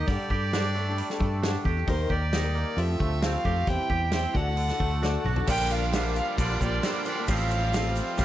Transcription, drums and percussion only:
0.08 kick loud
0.08 open hi-hat medium
0.30 kick medium
0.53 snare loud
0.53 open hi-hat medium
0.98 open hi-hat medium
1.10 snare soft
1.21 kick medium
1.43 snare loud
1.43 open hi-hat medium
1.65 kick medium
1.88 kick loud
1.88 open hi-hat medium
2.10 kick medium
2.33 snare loud
2.33 open hi-hat medium
2.78 open hi-hat medium
3.00 kick medium
3.22 snare loud
3.22 open hi-hat medium
3.45 kick medium
3.67 kick loud
3.67 open hi-hat medium
3.90 kick medium
4.12 snare loud
4.12 open hi-hat medium
4.35 kick medium
4.57 open hi-hat medium
4.69 snare soft
4.80 kick medium
5.03 snare medium
5.26 mid tom medium
5.36 floor tom medium
5.47 kick loud
5.47 crash loud
5.47 crash medium
5.47 shaker loud
5.71 crash medium
5.71 shaker medium
5.93 snare loud
5.93 crash medium
5.93 shaker medium
6.16 crash medium
6.16 shaker medium
6.38 kick loud
6.38 crash medium
6.38 shaker loud
6.61 kick medium
6.61 crash medium
6.61 shaker medium
6.83 snare loud
6.83 crash medium
6.83 shaker medium
7.05 crash medium
7.05 shaker medium
7.28 kick loud
7.28 crash medium
7.28 shaker medium
7.51 crash medium
7.51 shaker medium
7.74 snare loud
7.74 crash medium
7.74 shaker medium
7.96 crash medium
7.96 shaker medium
8.18 kick loud
8.18 crash medium
8.18 shaker loud

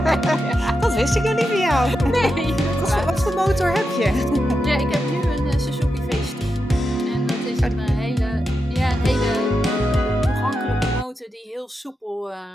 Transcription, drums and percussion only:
0.09 closed hi-hat soft
0.23 snare loud
0.23 closed hi-hat medium
0.38 closed hi-hat soft
0.53 kick medium
0.53 closed hi-hat medium
0.68 closed hi-hat medium
0.83 kick medium
0.83 closed hi-hat medium
0.97 closed hi-hat soft
1.12 kick medium
1.12 closed hi-hat medium
1.26 closed hi-hat medium
1.41 snare loud
1.41 closed hi-hat medium
1.56 closed hi-hat medium
1.71 open hi-hat medium
1.85 closed hi-hat soft
2.00 kick loud
2.00 closed hi-hat medium
2.15 closed hi-hat medium
2.29 closed hi-hat medium
2.44 closed hi-hat soft
2.58 snare loud
2.58 closed hi-hat medium
2.73 closed hi-hat soft
2.88 kick medium
2.88 closed hi-hat medium
3.03 closed hi-hat medium
3.17 kick medium
3.17 closed hi-hat medium
3.32 closed hi-hat soft
3.46 kick medium
3.46 closed hi-hat medium
3.61 closed hi-hat medium
3.76 snare loud
3.76 closed hi-hat medium
3.91 closed hi-hat soft
4.06 kick loud
4.06 open hi-hat medium
4.20 closed hi-hat medium
4.35 closed hi-hat medium
4.50 closed hi-hat medium
4.64 closed hi-hat medium
4.79 closed hi-hat medium
4.94 snare loud
4.94 closed hi-hat medium
5.08 closed hi-hat soft
5.23 kick medium
5.23 closed hi-hat medium
5.38 closed hi-hat medium
5.52 kick medium
5.52 closed hi-hat medium
5.67 closed hi-hat soft
5.82 kick medium
5.82 closed hi-hat medium
5.97 closed hi-hat medium
6.12 snare loud
6.12 closed hi-hat medium
6.26 closed hi-hat soft
6.41 open hi-hat medium
6.56 closed hi-hat soft
6.70 kick loud
6.70 closed hi-hat medium
6.70 crash medium
7.00 closed hi-hat medium
7.29 snare loud
7.29 closed hi-hat medium
7.59 kick loud
7.59 closed hi-hat medium
7.88 kick medium
7.88 closed hi-hat medium
8.17 kick medium
8.17 closed hi-hat medium
8.46 snare medium
8.46 closed hi-hat medium
8.76 mid tom medium
8.76 open hi-hat medium
8.91 floor tom medium
9.05 kick loud
9.05 closed hi-hat medium
9.05 crash loud
9.35 closed hi-hat medium
9.64 snare loud
9.64 closed hi-hat loud
9.64 tambourine medium
9.94 kick loud
9.94 closed hi-hat medium
10.23 kick loud
10.23 closed hi-hat medium
10.53 closed hi-hat medium
10.82 snare loud
10.82 closed hi-hat medium
10.82 tambourine medium

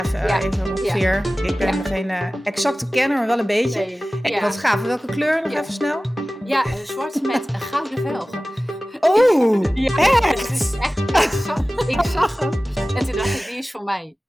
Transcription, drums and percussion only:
0.05 kick loud
0.05 closed hi-hat medium
0.05 claves medium
0.05 shaker medium
0.17 closed hi-hat soft
0.29 closed hi-hat medium
0.29 open hi-hat medium
0.29 high tom medium
0.29 shaker soft
0.41 closed hi-hat soft
0.41 shaker soft
0.53 kick loud
0.53 snare loud
0.53 closed hi-hat medium
0.53 shaker medium
0.65 low conga medium
0.77 closed hi-hat medium
0.77 open hi-hat medium
0.77 shaker soft
0.89 closed hi-hat soft
0.89 high tom medium
0.89 claves medium
0.89 shaker soft
1.01 kick loud
1.01 closed hi-hat medium
1.01 shaker medium
1.13 snare medium
1.25 snare loud
1.25 closed hi-hat medium
1.25 open hi-hat medium
1.25 high tom medium
1.37 snare soft
1.37 shaker soft
1.49 kick loud
1.49 snare loud
1.49 closed hi-hat medium
1.49 shaker medium
1.61 snare loud
1.61 closed hi-hat medium
1.61 closed hi-hat soft
1.61 low conga medium
1.61 shaker soft
1.73 cross-stick medium
1.73 snare soft
1.73 open hi-hat medium
1.73 claves medium
1.85 cross-stick medium
1.85 closed hi-hat medium
1.85 low conga medium
1.85 shaker soft
1.97 closed hi-hat medium
2.09 closed hi-hat soft
2.21 closed hi-hat medium
2.21 high tom medium
2.33 snare soft
2.45 closed hi-hat medium
2.45 shaker soft
2.57 low conga medium
2.69 closed hi-hat medium
2.69 claves medium
2.81 high tom medium
2.81 shaker soft
2.93 closed hi-hat medium
3.17 closed hi-hat medium
3.29 snare medium
3.41 closed hi-hat medium
3.53 snare soft
3.53 claves medium
3.53 shaker soft
3.59 shaker soft
3.65 closed hi-hat medium
3.65 high tom medium
3.77 snare medium
3.89 closed hi-hat medium
3.89 shaker soft
4.01 closed hi-hat soft
4.13 closed hi-hat medium
4.13 high tom medium
4.25 shaker soft
4.37 closed hi-hat medium
4.37 claves medium
4.49 low conga medium
4.61 closed hi-hat medium
4.73 closed hi-hat soft
4.73 high tom medium
4.85 closed hi-hat medium
4.85 shaker soft
4.97 snare medium
5.09 closed hi-hat medium
5.09 high tom medium
5.21 claves medium
5.33 closed hi-hat medium
5.33 shaker soft
5.45 snare soft
5.45 low conga medium
5.45 shaker soft
5.51 shaker soft
5.57 closed hi-hat medium
5.69 snare soft
5.69 low conga medium
5.69 shaker soft
5.81 closed hi-hat medium
5.81 shaker soft
5.93 closed hi-hat soft
6.05 closed hi-hat medium
6.05 high tom medium
6.05 claves medium
6.05 shaker soft
6.17 snare soft
6.29 closed hi-hat medium
6.41 low conga medium
6.53 closed hi-hat medium
6.65 high tom medium
6.77 closed hi-hat medium
6.77 shaker soft
6.89 claves medium
7.01 closed hi-hat medium
7.13 snare medium
7.13 shaker soft
7.25 closed hi-hat medium
7.25 shaker soft
7.37 snare soft
7.37 shaker soft
7.43 shaker soft
7.49 snare loud
7.49 closed hi-hat medium
7.49 high tom medium
7.61 snare loud
7.61 closed hi-hat medium
7.73 snare loud
7.73 closed hi-hat medium
7.73 claves medium
7.73 shaker soft
7.85 snare loud
7.85 closed hi-hat medium
7.97 closed hi-hat medium
7.97 high tom medium
8.09 shaker soft
8.21 closed hi-hat medium
8.21 shaker soft
8.33 low conga medium
8.45 closed hi-hat medium
8.57 closed hi-hat soft
8.57 high tom medium
8.57 claves medium
8.57 shaker soft
9.65 kick loud
9.65 closed hi-hat medium
9.65 shaker medium
9.77 closed hi-hat soft
9.89 closed hi-hat medium
9.89 open hi-hat medium
9.89 high tom medium
9.89 shaker soft
10.01 snare medium
10.01 low conga medium
10.01 shaker soft
10.13 kick loud
10.13 snare loud
10.13 closed hi-hat medium
10.13 shaker medium
10.37 closed hi-hat medium
10.37 open hi-hat medium
10.37 claves medium
10.49 high tom medium
10.49 shaker soft
10.61 kick loud
10.61 closed hi-hat medium
10.61 shaker medium
10.73 closed hi-hat soft
10.85 closed hi-hat medium
10.85 open hi-hat medium
10.97 snare medium
10.97 low conga medium
10.97 shaker soft
11.09 kick loud
11.09 snare loud
11.09 closed hi-hat medium
11.09 shaker medium
11.21 snare soft
11.21 claves medium
11.21 shaker soft
11.27 shaker medium
11.33 closed hi-hat medium
11.33 open hi-hat medium
11.33 high tom medium
11.45 snare medium
11.45 low conga medium
11.45 shaker soft
11.57 kick loud
11.57 closed hi-hat medium
11.57 shaker medium
11.69 closed hi-hat soft
11.81 closed hi-hat medium
11.81 open hi-hat medium
11.81 high tom medium
11.81 shaker soft
11.93 low conga medium
11.93 shaker soft
12.05 kick loud
12.05 snare loud
12.05 closed hi-hat medium
12.05 claves medium
12.05 shaker medium
12.29 closed hi-hat medium
12.29 open hi-hat medium
12.41 closed hi-hat soft
12.41 high tom medium
12.41 shaker soft
12.53 kick loud
12.53 closed hi-hat medium
12.53 shaker medium
12.65 snare medium
12.65 closed hi-hat soft
12.77 closed hi-hat medium
12.77 open hi-hat medium
12.77 high tom medium
12.77 low conga medium
12.89 claves medium
12.89 shaker soft
13.01 kick loud
13.01 snare loud
13.01 closed hi-hat medium
13.01 shaker medium
13.13 snare soft
13.13 shaker soft
13.19 shaker soft
13.25 closed hi-hat medium
13.25 open hi-hat medium
13.25 low conga medium
13.37 snare medium
13.37 shaker soft

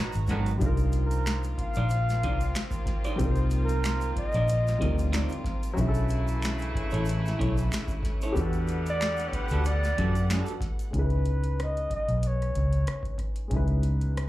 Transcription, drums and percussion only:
0.13 closed hi-hat soft
0.13 shaker soft
0.27 kick loud
0.27 snare soft
0.27 closed hi-hat medium
0.27 shaker soft
0.46 closed hi-hat medium
0.46 shaker soft
0.61 kick loud
0.61 closed hi-hat medium
0.61 shaker medium
0.77 closed hi-hat soft
0.77 shaker soft
0.92 closed hi-hat medium
0.92 shaker soft
1.11 closed hi-hat soft
1.11 shaker medium
1.26 finger snap medium
1.26 snare loud
1.26 closed hi-hat medium
1.26 shaker medium
1.43 closed hi-hat soft
1.43 shaker soft
1.58 kick medium
1.58 closed hi-hat medium
1.74 closed hi-hat medium
1.74 shaker soft
1.89 closed hi-hat medium
1.89 shaker medium
2.09 snare soft
2.09 closed hi-hat soft
2.09 shaker soft
2.23 kick medium
2.23 closed hi-hat medium
2.41 closed hi-hat soft
2.41 shaker medium
2.55 finger snap medium
2.55 finger snap loud
2.55 snare loud
2.55 closed hi-hat medium
2.55 shaker medium
2.71 kick medium
2.71 closed hi-hat soft
2.71 shaker soft
2.86 kick loud
2.86 snare soft
2.86 closed hi-hat medium
3.04 closed hi-hat soft
3.04 shaker soft
3.19 kick loud
3.19 closed hi-hat medium
3.19 shaker medium
3.36 closed hi-hat soft
3.36 shaker soft
3.50 closed hi-hat medium
3.50 shaker soft
3.69 closed hi-hat soft
3.69 shaker soft
3.84 finger snap medium
3.84 snare loud
3.84 closed hi-hat medium
3.84 shaker medium
3.86 finger snap medium
4.01 closed hi-hat soft
4.01 shaker soft
4.16 kick medium
4.16 closed hi-hat medium
4.32 closed hi-hat medium
4.32 shaker soft
4.48 closed hi-hat loud
4.48 shaker medium
4.67 snare soft
4.67 closed hi-hat soft
4.67 shaker soft
4.82 kick medium
4.82 closed hi-hat medium
4.98 closed hi-hat soft
4.98 shaker soft
5.13 finger snap medium
5.13 snare loud
5.13 closed hi-hat medium
5.13 shaker medium
5.29 closed hi-hat soft
5.29 shaker soft
5.44 kick loud
5.44 snare soft
5.44 closed hi-hat medium
5.63 closed hi-hat medium
5.63 shaker soft
5.77 kick loud
5.77 closed hi-hat medium
5.77 shaker medium
5.94 closed hi-hat soft
5.94 shaker soft
6.08 closed hi-hat medium
6.08 shaker soft
6.27 closed hi-hat soft
6.27 shaker soft
6.42 finger snap medium
6.42 snare loud
6.42 closed hi-hat medium
6.42 shaker medium
6.45 finger snap medium
6.58 closed hi-hat soft
6.58 shaker soft
6.75 kick medium
6.75 closed hi-hat medium
6.91 closed hi-hat medium
6.91 shaker soft
7.05 closed hi-hat loud
7.05 shaker medium
7.26 snare soft
7.26 closed hi-hat soft
7.26 shaker soft
7.41 kick medium
7.41 closed hi-hat medium
7.57 closed hi-hat soft
7.57 shaker medium
7.72 finger snap medium
7.72 snare loud
7.72 closed hi-hat medium
7.72 shaker medium
7.74 finger snap loud
7.88 kick medium
7.88 closed hi-hat soft
7.88 shaker soft
8.03 kick loud
8.03 snare soft
8.03 closed hi-hat medium
8.22 closed hi-hat soft
8.22 shaker soft
8.36 kick loud
8.36 closed hi-hat medium
8.36 shaker medium
8.53 closed hi-hat soft
8.53 shaker soft
8.67 closed hi-hat medium
8.67 shaker soft
8.86 closed hi-hat soft
8.86 shaker medium
9.01 finger snap medium
9.01 snare loud
9.01 closed hi-hat medium
9.01 shaker medium
9.03 finger snap medium
9.17 closed hi-hat soft
9.17 shaker soft
9.33 kick medium
9.33 closed hi-hat medium
9.49 closed hi-hat medium
9.49 shaker soft
9.65 closed hi-hat loud
9.65 shaker medium
9.84 snare soft
9.84 closed hi-hat soft
9.84 shaker soft
9.98 kick medium
9.98 closed hi-hat medium
10.15 closed hi-hat soft
10.15 shaker medium
10.30 finger snap medium
10.30 snare loud
10.30 closed hi-hat medium
10.30 shaker medium
10.46 closed hi-hat soft
10.46 shaker soft
10.61 kick loud
10.61 snare soft
10.61 closed hi-hat medium
10.79 closed hi-hat medium
10.79 shaker soft
10.93 kick medium
10.93 closed hi-hat medium
11.10 closed hi-hat soft
11.25 closed hi-hat soft
11.44 closed hi-hat soft
11.60 cross-stick medium
11.60 closed hi-hat medium
11.77 closed hi-hat soft
11.90 kick medium
11.90 closed hi-hat medium
12.09 closed hi-hat soft
12.23 closed hi-hat medium
12.42 cross-stick soft
12.42 closed hi-hat soft
12.55 kick medium
12.55 closed hi-hat medium
12.73 closed hi-hat soft
12.87 cross-stick medium
12.87 closed hi-hat medium
13.03 kick medium
13.03 closed hi-hat soft
13.18 kick medium
13.18 cross-stick soft
13.18 closed hi-hat medium
13.36 closed hi-hat soft
13.51 kick medium
13.51 closed hi-hat medium
13.68 closed hi-hat soft
13.83 closed hi-hat medium
14.01 closed hi-hat soft
14.17 cross-stick medium
14.17 closed hi-hat medium

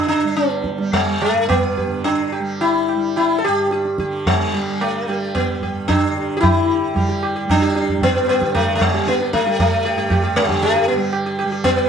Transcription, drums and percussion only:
0.36 tabla te medium
0.50 tabla te medium
0.64 tabla ke medium
0.78 tabla te medium
0.93 tabla tin medium
0.93 tabla ge medium
1.22 tabla na medium
1.50 tabla na medium
1.50 tabla ge medium
1.78 tabla ge soft
2.05 tabla tin medium
2.33 tabla na medium
2.61 tabla na medium
2.89 tabla na medium
3.16 tabla na medium
3.44 tabla na medium
3.71 tabla te medium
3.85 tabla te medium
3.98 tabla ke medium
4.13 tabla te medium
4.26 tabla tin medium
4.26 tabla ge medium
4.81 tabla na medium
5.08 tabla na medium
5.35 tabla na medium
5.35 tabla ge medium
5.63 tabla ge soft
5.89 tabla na medium
5.89 tabla ge medium
6.16 tabla te medium
6.43 tabla na loud
6.43 tabla ge loud
6.96 tabla tin medium
6.96 tabla ge medium
7.23 tabla na medium
7.50 tabla na medium
7.50 tabla ge medium
7.76 tabla te medium
7.89 tabla ge medium
8.02 tabla tin medium
8.02 tabla ge medium
8.28 tabla na medium
8.42 tabla ke medium
8.55 tabla na medium
8.55 tabla ge medium
8.81 tabla ge medium
9.07 tabla te medium
9.20 tabla te medium
9.33 tabla ke medium
9.46 tabla te medium
9.59 tabla tin medium
9.59 tabla ge medium
10.10 tabla na medium
10.10 tabla ge medium
10.36 tabla te medium
10.49 tabla ge medium
10.62 tabla tin medium
11.13 tabla na medium
11.39 tabla na medium
11.64 tabla tin medium
11.64 tabla ge medium

